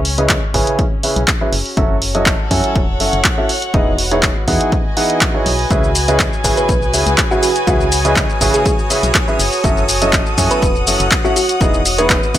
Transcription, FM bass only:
0.00 0.38 C#2 medium
0.54 0.64 G#1 medium
1.16 1.26 B1 medium
1.53 1.63 F#1 medium
1.77 2.35 F#1 medium
2.51 2.61 F#2 medium
2.76 3.02 E1 loud
3.00 3.10 F#1 medium
3.13 3.22 F#1 medium
3.74 4.32 E1 medium
4.48 4.58 E2 medium
5.46 5.66 B1 medium
5.71 6.28 C#2 medium
6.44 6.55 G#1 medium
6.69 6.95 B1 medium
6.94 7.04 C#2 medium
7.07 7.16 C#2 medium
7.67 8.25 C#2 loud
8.41 8.51 G#1 medium
9.03 9.12 B1 medium
9.39 9.50 F#1 medium
9.64 10.22 F#1 medium
10.38 10.48 F#2 medium
10.62 10.89 E1 medium
10.87 10.97 F#1 medium
11.00 11.09 F#1 medium
11.61 12.19 E1 loud
12.35 12.39 E2 medium

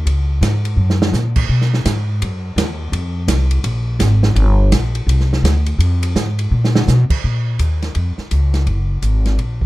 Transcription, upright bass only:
0.06 0.41 C#2 medium
0.41 0.76 G#2 medium
0.76 1.12 F#2 medium
1.13 1.48 A#2 loud
1.49 1.84 B2 medium
1.86 2.20 G#2 medium
2.22 2.56 F#2 medium
2.56 2.91 D#2 medium
2.92 3.27 F2 medium
3.28 3.63 C2 medium
3.64 3.99 A#1 medium
3.99 4.35 G#1 medium
4.35 4.71 G1 loud
4.72 5.06 A#1 medium
5.07 5.42 C2 medium
5.43 5.78 D2 medium
5.79 6.14 F2 medium
6.16 6.50 G#2 medium
6.51 6.86 A#2 medium
6.88 7.08 B2 medium
7.10 muted upright bass stroke soft
7.24 7.59 A#2 medium
7.59 7.94 D#2 medium
7.96 8.16 F2 medium
8.18 muted upright bass stroke soft
8.31 8.66 C#2 medium
8.66 9.02 F#1 medium
9.02 9.37 G#1 medium
9.38 9.65 A#1 medium

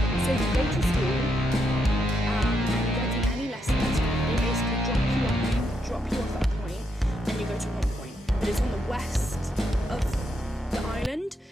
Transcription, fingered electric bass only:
0.00 0.14 G#1 loud
0.15 0.36 F1 loud
0.38 0.54 G#1 medium
0.55 0.71 D#1 loud
0.71 0.82 C1 medium
0.84 0.94 F1 loud
0.95 1.82 C1 medium
1.86 2.39 G#1 medium
2.43 3.19 A#1 medium
3.69 3.96 C1 loud
3.98 4.35 D#1 medium
4.38 4.91 A#1 loud
4.95 5.27 C1 loud
5.29 5.51 A#1 loud
5.52 6.40 C1 medium
6.45 6.98 G#1 medium
7.01 7.79 A#1 medium
8.30 8.56 C1 medium
8.58 9.11 D#1 medium
9.15 9.31 G#1 medium
9.31 9.53 F1 medium
9.55 9.71 G#1 medium
9.74 9.89 D#1 medium
9.90 10.00 C1 medium
10.02 10.13 F1 medium
10.13 11.01 C1 medium

